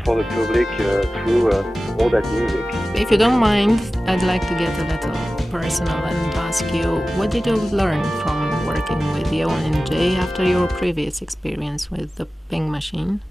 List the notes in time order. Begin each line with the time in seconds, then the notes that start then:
0.04 G1 G2 D3 F3 A3 A#3 F4 G4 A4 C5, muted clean electric guitar stroke, kick, closed hi-hat
0.18 F3 A#3 D4 F4 A4
0.29 G1 F3 A#3 D4 F4 A4, open hi-hat, high conga
0.43 muted clean electric guitar stroke, closed hi-hat
0.54 G2 D3, muted clean electric guitar stroke, kick, snare, closed hi-hat
0.68 F3 A#3 D4 A4
0.78 A#1 F3 A#3 D4 F4 A4, open hi-hat, muted conga, high conga, low conga
0.91 F4 A4, muted clean electric guitar stroke, closed hi-hat
1.03 kick, closed hi-hat, muted conga
1.14 G1 A#3 F4 A4, muted clean electric guitar stroke
1.25 G2 D3 F3 A#3 D4 A4, open hi-hat, muted conga, high conga
1.40 A#3 F4 A4, muted clean electric guitar stroke, closed hi-hat
1.51 G2, muted clean electric guitar stroke, kick, snare, closed hi-hat, muted conga
1.64 A#3 F4 A4, muted clean electric guitar stroke
1.75 G1 G2 D3 F3 A#3 D4 A4, open hi-hat, muted conga, high conga, low conga
1.88 A#1 A#3 F4 A4, muted clean electric guitar stroke, closed hi-hat
1.99 C2 C3 G3 C4 F4 G4 A#4, kick, closed hi-hat, muted conga
2.12 F4 A#4, muted clean electric guitar stroke
2.24 C2 D4 F4 A#4, muted clean electric guitar stroke, open hi-hat, muted conga, high conga
2.37 G3 C4 F4 A#4, closed hi-hat
2.48 C3 G3, kick, snare, closed hi-hat
2.61 muted clean electric guitar stroke
2.72 F2 G3 C4 D4 F4 A#4, open hi-hat, high conga, low conga
2.85 muted clean electric guitar stroke, closed hi-hat
2.96 kick, closed hi-hat, muted conga
3.10 C2 D4 F4 A#4, muted clean electric guitar stroke
3.20 C3 G3 C4 F4 A#4, open hi-hat, high conga
3.34 D4 F4 A#4, muted clean electric guitar stroke, closed hi-hat
3.44 C3 F4 A#4, muted clean electric guitar stroke, kick, snare, closed hi-hat, muted conga
3.56 C3 G3 C4 F4 C5
3.67 C2 G3 C4 D4 F4 A#4, open hi-hat, muted conga, high conga, low conga
3.82 A1, muted clean electric guitar stroke, closed hi-hat
3.92 A#1 A#2 D3 F3 D4 F4 A#4, muted clean electric guitar stroke, kick, closed hi-hat, muted conga
4.05 A3 D4 F4 A4 C5
4.16 A#1 A3 D4 F4 A4 C5, open hi-hat, high conga
4.31 muted clean electric guitar stroke, closed hi-hat
4.41 A#2 F3, muted clean electric guitar stroke, kick, snare, closed hi-hat
4.56 A3 D4 F4 A4
4.66 D2 A3 D4 F4 A4 C5, open hi-hat, high conga, low conga
4.79 A4 C5, muted clean electric guitar stroke, closed hi-hat
4.89 kick, closed hi-hat, muted conga
5.03 A#1 D4 A4 C5, muted clean electric guitar stroke
5.14 A#2 F3 A3 D4 F4 A4, open hi-hat, muted conga, high conga
5.28 D4 A4 C5, muted clean electric guitar stroke, closed hi-hat
5.38 A#2 A4 C5, muted clean electric guitar stroke, kick, snare, closed hi-hat
5.51 A#2 F3, muted clean electric guitar stroke
5.62 D2 F3 C4 E4 F4 A4 C5 E5, open hi-hat, high conga, low conga
5.74 C2, muted clean electric guitar stroke, closed hi-hat
5.86 D2 D3 F3 A3 C4 E4 A4, kick, closed hi-hat
6.00 F4 C5, muted clean electric guitar stroke
6.10 D2 E4 F4 C5, muted clean electric guitar stroke, open hi-hat, high conga
6.23 F3 C4 E4 A4, closed hi-hat
6.35 D3 A3, kick, snare, closed hi-hat, muted conga
6.49 muted clean electric guitar stroke
6.58 F2 F3 C4 E4 F4 A4 C5, open hi-hat, muted conga, high conga, low conga
6.72 F4 C5, muted clean electric guitar stroke, closed hi-hat
6.82 kick, closed hi-hat
6.95 C2 E4 F4 C5, muted clean electric guitar stroke
7.07 D2 D3 F3 A3 C4 E4 A4, open hi-hat, high conga
7.19 D2 E4 F4 C5, muted clean electric guitar stroke, closed hi-hat
7.31 muted clean electric guitar stroke, kick, snare, closed hi-hat
7.44 D3 F3 A3 C4 E4 C5
7.55 E4 F4 C5, open hi-hat, high conga, low conga
7.68 F1, muted clean electric guitar stroke, closed hi-hat
7.79 G1 G2 D3 G3 A#3 D4 G4 A#4 D5, muted clean electric guitar stroke, kick, closed hi-hat, muted conga
7.92 F3 A#3 D4 F4 A4
8.04 G1 F3 A#3 D4 F4 A4, open hi-hat, high conga
8.16 muted clean electric guitar stroke, closed hi-hat
8.27 G2 D3, muted clean electric guitar stroke, kick, snare, closed hi-hat, muted conga
8.41 F3 A#3 D4 A4
8.51 A#1 F3 A#3 D4 F4 A4, open hi-hat, high conga, low conga
8.65 F4 A4, muted clean electric guitar stroke, closed hi-hat
8.76 kick, closed hi-hat
8.89 G1 A#3 F4 A4, muted clean electric guitar stroke
9.00 G2 D3 F3 A#3 D4 A4, open hi-hat, high conga
9.12 A#3 F4 A4, muted clean electric guitar stroke, closed hi-hat
9.24 G2 D3, muted clean electric guitar stroke, kick, snare, closed hi-hat, muted conga
9.36 muted clean electric guitar stroke
9.48 G1 F3 A#3 D4 F4 A4, open hi-hat, high conga, low conga
9.61 A#1 F4 A4, muted clean electric guitar stroke, closed hi-hat
9.73 C2 C3 G3 C4 F4 G4 A#4 C5, kick, closed hi-hat
9.85 D4 F4, muted clean electric guitar stroke
9.97 C2 A#3 D4 F4, muted clean electric guitar stroke, open hi-hat, high conga
10.10 G3 C4 F4 A#4, closed hi-hat
10.21 C3 G3, kick, snare, closed hi-hat, muted conga
10.35 muted clean electric guitar stroke
10.45 F2 G3 A#3 C4 D4 F4 A#4, open hi-hat, high conga, low conga
10.58 D4 F4, muted clean electric guitar stroke, closed hi-hat
10.69 kick, closed hi-hat, muted conga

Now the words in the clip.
for the public uh, through uh, all that music. If you don't mind i'd like to get a little personal and ask you what did you learn from working with ONJ after your previous experience with the ping machine?